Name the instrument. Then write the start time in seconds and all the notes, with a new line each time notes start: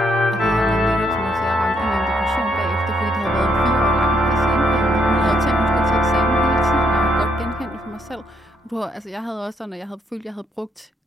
pipe organ
Already playing: A#2 G4 G5
0.39 A1 A2 A4 E5 A5
1.06 E2
1.76 C#2 C#5 A#5 C#6
2.49 F2
3.24 D1 D2 A2 F3 A3 D4 F4 D6